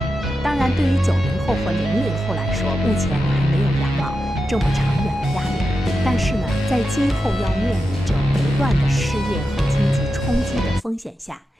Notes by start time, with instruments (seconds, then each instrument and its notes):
Already playing: distorted electric guitar C#2, lead electric guitar E5
0.00 fingered electric bass C#1
0.23 fingered electric bass C#1, distorted electric guitar C#2, lead electric guitar B4
0.60 fingered electric bass F#1, distorted electric guitar F#2
0.84 lead electric guitar C#5
1.23 fingered electric bass C#1, distorted electric guitar C#2
1.48 fingered electric bass G#1, distorted electric guitar G#2
1.86 lead electric guitar E5
2.47 fingered electric bass F#1, distorted electric guitar F#2
3.09 fingered electric bass C#1, distorted electric guitar C#2
3.73 fingered electric bass C#2, distorted electric guitar C#3
3.99 fingered electric bass C#1, distorted electric guitar C#2, lead electric guitar G#5
4.35 fingered electric bass C#1, distorted electric guitar C#2, lead electric guitar F#5
4.61 fingered electric bass C#1, distorted electric guitar C#2, lead electric guitar G#5, kick, open hi-hat
4.97 fingered electric bass C#1, distorted electric guitar C#2, lead electric guitar G#5
5.23 fingered electric bass C#1, distorted electric guitar C#2, lead electric guitar F#5, open hi-hat
5.44 snare
5.60 fingered electric bass F#1, distorted electric guitar F#2, kick
5.85 lead electric guitar E5, snare, open hi-hat
6.22 fingered electric bass C#1, distorted electric guitar C#2, lead electric guitar E5, kick
6.47 fingered electric bass G#1, distorted electric guitar G#2, lead electric guitar C#5, open hi-hat
6.85 lead electric guitar C#5
7.10 lead electric guitar E5, kick, open hi-hat
7.46 fingered electric bass F#1, distorted electric guitar F#2, kick
7.72 open hi-hat
7.92 snare
8.09 fingered electric bass C#1, distorted electric guitar C#2, kick
8.34 snare, open hi-hat
8.71 fingered electric bass C#2, distorted electric guitar C#3, kick
8.96 fingered electric bass C#1, distorted electric guitar C#2, lead electric guitar B4, open hi-hat
9.35 fingered electric bass C#1, distorted electric guitar C#2
9.58 fingered electric bass C#1, distorted electric guitar C#2, lead electric guitar C#5, kick, open hi-hat
9.96 fingered electric bass C#1, distorted electric guitar C#2
10.20 fingered electric bass C#1, distorted electric guitar C#2, open hi-hat
10.41 snare
10.58 fingered electric bass F#1, distorted electric guitar F#2, lead electric guitar B4, kick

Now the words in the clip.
当然，对于九零后和零零后来说，目前还没有养老这么长远的压力。但是呢，在今后要面临着不断的失业和经济冲击的风险下，